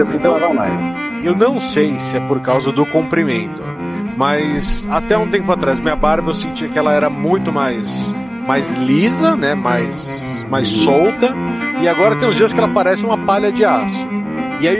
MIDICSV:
0, 0, Header, 1, 2, 480
1, 0, Start_track
1, 0, Tempo, 604839
1, 32, Time_signature, 3, 2, 24, 8
1, 1471, Tempo, 628931
1, 2911, Tempo, 599401
1, 4831, Tempo, 576369
1, 12027, End_track
2, 0, Start_track
2, 0, Title_t, "Cello"
2, 0, Program_c, 0, 42
2, 24, Note_on_c, 0, 39, 79
2, 149, Note_off_c, 0, 39, 0
2, 162, Note_on_c, 0, 60, 77
2, 276, Note_off_c, 0, 60, 0
2, 282, Note_on_c, 0, 62, 68
2, 394, Note_off_c, 0, 62, 0
2, 403, Note_on_c, 0, 58, 63
2, 503, Note_on_c, 0, 41, 88
2, 512, Note_off_c, 0, 58, 0
2, 621, Note_off_c, 0, 41, 0
2, 635, Note_on_c, 0, 60, 66
2, 747, Note_off_c, 0, 60, 0
2, 759, Note_on_c, 0, 62, 63
2, 869, Note_off_c, 0, 62, 0
2, 877, Note_on_c, 0, 58, 67
2, 989, Note_off_c, 0, 58, 0
2, 989, Note_on_c, 0, 43, 75
2, 1105, Note_off_c, 0, 43, 0
2, 1115, Note_on_c, 0, 59, 54
2, 1229, Note_off_c, 0, 59, 0
2, 1242, Note_on_c, 0, 60, 63
2, 1354, Note_off_c, 0, 60, 0
2, 1366, Note_on_c, 0, 56, 61
2, 1477, Note_off_c, 0, 56, 0
2, 1477, Note_on_c, 0, 48, 67
2, 1940, Note_off_c, 0, 48, 0
2, 1949, Note_on_c, 0, 50, 56
2, 2064, Note_off_c, 0, 50, 0
2, 2074, Note_on_c, 0, 58, 48
2, 2187, Note_off_c, 0, 58, 0
2, 2188, Note_on_c, 0, 62, 59
2, 2303, Note_off_c, 0, 62, 0
2, 2307, Note_on_c, 0, 60, 57
2, 2423, Note_off_c, 0, 60, 0
2, 2443, Note_on_c, 0, 56, 57
2, 2552, Note_off_c, 0, 56, 0
2, 2563, Note_on_c, 0, 53, 48
2, 2675, Note_off_c, 0, 53, 0
2, 2680, Note_on_c, 0, 51, 53
2, 2795, Note_off_c, 0, 51, 0
2, 2818, Note_on_c, 0, 50, 51
2, 2922, Note_off_c, 0, 50, 0
2, 2926, Note_on_c, 0, 41, 51
2, 3039, Note_off_c, 0, 41, 0
2, 3058, Note_on_c, 0, 56, 49
2, 3168, Note_off_c, 0, 56, 0
2, 3177, Note_on_c, 0, 58, 46
2, 3288, Note_off_c, 0, 58, 0
2, 3295, Note_on_c, 0, 55, 55
2, 3403, Note_on_c, 0, 41, 53
2, 3404, Note_off_c, 0, 55, 0
2, 3517, Note_off_c, 0, 41, 0
2, 3521, Note_on_c, 0, 55, 45
2, 3637, Note_off_c, 0, 55, 0
2, 3639, Note_on_c, 0, 58, 49
2, 3755, Note_off_c, 0, 58, 0
2, 3771, Note_on_c, 0, 56, 47
2, 3877, Note_off_c, 0, 56, 0
2, 3884, Note_on_c, 0, 58, 60
2, 3992, Note_off_c, 0, 58, 0
2, 4002, Note_on_c, 0, 53, 48
2, 4114, Note_off_c, 0, 53, 0
2, 4116, Note_on_c, 0, 58, 59
2, 4234, Note_off_c, 0, 58, 0
2, 4241, Note_on_c, 0, 55, 52
2, 4353, Note_on_c, 0, 41, 62
2, 4357, Note_off_c, 0, 55, 0
2, 4475, Note_off_c, 0, 41, 0
2, 4497, Note_on_c, 0, 58, 52
2, 4604, Note_on_c, 0, 60, 52
2, 4607, Note_off_c, 0, 58, 0
2, 4717, Note_on_c, 0, 56, 52
2, 4719, Note_off_c, 0, 60, 0
2, 4830, Note_off_c, 0, 56, 0
2, 4836, Note_on_c, 0, 41, 58
2, 4951, Note_off_c, 0, 41, 0
2, 4951, Note_on_c, 0, 56, 47
2, 5069, Note_on_c, 0, 60, 56
2, 5071, Note_off_c, 0, 56, 0
2, 5189, Note_off_c, 0, 60, 0
2, 5190, Note_on_c, 0, 58, 52
2, 5305, Note_on_c, 0, 60, 60
2, 5306, Note_off_c, 0, 58, 0
2, 5417, Note_on_c, 0, 55, 51
2, 5423, Note_off_c, 0, 60, 0
2, 5541, Note_off_c, 0, 55, 0
2, 5555, Note_on_c, 0, 60, 61
2, 5670, Note_off_c, 0, 60, 0
2, 5673, Note_on_c, 0, 56, 51
2, 5787, Note_off_c, 0, 56, 0
2, 5792, Note_on_c, 0, 36, 69
2, 5906, Note_off_c, 0, 36, 0
2, 5934, Note_on_c, 0, 58, 58
2, 6039, Note_off_c, 0, 58, 0
2, 6043, Note_on_c, 0, 60, 55
2, 6153, Note_off_c, 0, 60, 0
2, 6154, Note_on_c, 0, 56, 57
2, 6251, Note_on_c, 0, 36, 59
2, 6265, Note_off_c, 0, 56, 0
2, 6374, Note_off_c, 0, 36, 0
2, 6376, Note_on_c, 0, 56, 55
2, 6495, Note_on_c, 0, 60, 53
2, 6498, Note_off_c, 0, 56, 0
2, 6616, Note_on_c, 0, 58, 53
2, 6618, Note_off_c, 0, 60, 0
2, 6736, Note_off_c, 0, 58, 0
2, 6738, Note_on_c, 0, 60, 64
2, 6858, Note_off_c, 0, 60, 0
2, 6867, Note_on_c, 0, 52, 55
2, 6967, Note_on_c, 0, 60, 63
2, 6987, Note_off_c, 0, 52, 0
2, 7099, Note_on_c, 0, 56, 62
2, 7101, Note_off_c, 0, 60, 0
2, 7229, Note_off_c, 0, 56, 0
2, 7233, Note_on_c, 0, 41, 68
2, 7359, Note_off_c, 0, 41, 0
2, 7371, Note_on_c, 0, 56, 57
2, 7491, Note_off_c, 0, 56, 0
2, 7502, Note_on_c, 0, 58, 60
2, 7616, Note_off_c, 0, 58, 0
2, 7624, Note_on_c, 0, 55, 60
2, 7736, Note_off_c, 0, 55, 0
2, 7739, Note_on_c, 0, 53, 73
2, 7853, Note_off_c, 0, 53, 0
2, 7862, Note_on_c, 0, 49, 61
2, 7976, Note_off_c, 0, 49, 0
2, 7986, Note_on_c, 0, 51, 58
2, 8093, Note_on_c, 0, 49, 60
2, 8097, Note_off_c, 0, 51, 0
2, 8203, Note_on_c, 0, 48, 63
2, 8206, Note_off_c, 0, 49, 0
2, 8318, Note_off_c, 0, 48, 0
2, 8319, Note_on_c, 0, 46, 58
2, 8429, Note_on_c, 0, 44, 68
2, 8437, Note_off_c, 0, 46, 0
2, 8551, Note_off_c, 0, 44, 0
2, 8553, Note_on_c, 0, 43, 57
2, 8668, Note_on_c, 0, 41, 75
2, 8669, Note_off_c, 0, 43, 0
2, 8785, Note_off_c, 0, 41, 0
2, 8790, Note_on_c, 0, 60, 71
2, 8908, Note_off_c, 0, 60, 0
2, 8917, Note_on_c, 0, 62, 65
2, 9025, Note_on_c, 0, 58, 72
2, 9030, Note_off_c, 0, 62, 0
2, 9141, Note_off_c, 0, 58, 0
2, 9143, Note_on_c, 0, 41, 72
2, 9259, Note_off_c, 0, 41, 0
2, 9274, Note_on_c, 0, 58, 68
2, 9383, Note_on_c, 0, 62, 75
2, 9385, Note_off_c, 0, 58, 0
2, 9499, Note_off_c, 0, 62, 0
2, 9501, Note_on_c, 0, 60, 75
2, 9614, Note_on_c, 0, 62, 76
2, 9615, Note_off_c, 0, 60, 0
2, 9732, Note_off_c, 0, 62, 0
2, 9736, Note_on_c, 0, 50, 70
2, 9859, Note_off_c, 0, 50, 0
2, 9869, Note_on_c, 0, 62, 84
2, 9990, Note_off_c, 0, 62, 0
2, 9992, Note_on_c, 0, 58, 64
2, 10114, Note_off_c, 0, 58, 0
2, 10121, Note_on_c, 0, 41, 89
2, 10243, Note_off_c, 0, 41, 0
2, 10255, Note_on_c, 0, 59, 72
2, 10372, Note_off_c, 0, 59, 0
2, 10384, Note_on_c, 0, 60, 69
2, 10491, Note_on_c, 0, 56, 68
2, 10496, Note_off_c, 0, 60, 0
2, 10607, Note_off_c, 0, 56, 0
2, 10612, Note_on_c, 0, 41, 73
2, 10726, Note_on_c, 0, 56, 64
2, 10727, Note_off_c, 0, 41, 0
2, 10846, Note_off_c, 0, 56, 0
2, 10850, Note_on_c, 0, 60, 71
2, 10967, Note_off_c, 0, 60, 0
2, 10969, Note_on_c, 0, 59, 73
2, 11083, Note_off_c, 0, 59, 0
2, 11092, Note_on_c, 0, 60, 77
2, 11203, Note_off_c, 0, 60, 0
2, 11219, Note_on_c, 0, 55, 68
2, 11327, Note_off_c, 0, 55, 0
2, 11327, Note_on_c, 0, 60, 78
2, 11440, Note_off_c, 0, 60, 0
2, 11449, Note_on_c, 0, 56, 62
2, 11559, Note_off_c, 0, 56, 0
2, 11565, Note_on_c, 0, 39, 80
2, 11676, Note_off_c, 0, 39, 0
2, 11691, Note_on_c, 0, 60, 69
2, 11799, Note_on_c, 0, 62, 63
2, 11802, Note_off_c, 0, 60, 0
2, 11916, Note_off_c, 0, 62, 0
2, 11921, Note_on_c, 0, 58, 67
2, 12027, Note_off_c, 0, 58, 0
2, 12027, End_track
0, 0, End_of_file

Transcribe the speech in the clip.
também. Não, lavar mais. eu não sei se é por causa do comprimento, mas até um tempo atrás, minha barba eu sentia que ela era muito mais, mais lisa, né? Mais, mais Uhum. solta. E agora tem uns dias que ela parece uma palha de aço. E aí